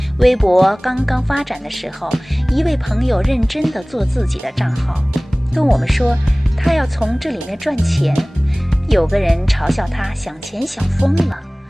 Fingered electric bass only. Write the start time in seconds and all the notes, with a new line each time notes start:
Already playing: C#2
0.41 muted fingered electric bass stroke
0.98 A1
2.30 C#2
2.49 B1
2.87 B1
3.43 muted fingered electric bass stroke
4.00 B1
4.57 B2
4.77 B1
4.95 C#2
5.33 B1
5.52 B2
5.90 C#2
7.79 E2
7.97 C#3
8.36 C#2
8.54 F1
8.92 F#1
10.80 F#1
10.99 F#2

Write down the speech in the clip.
微博刚刚发展的时候，一位朋友认真的做自己的账号，跟我们说他要从这里面赚钱。有个人嘲笑他想钱想疯了。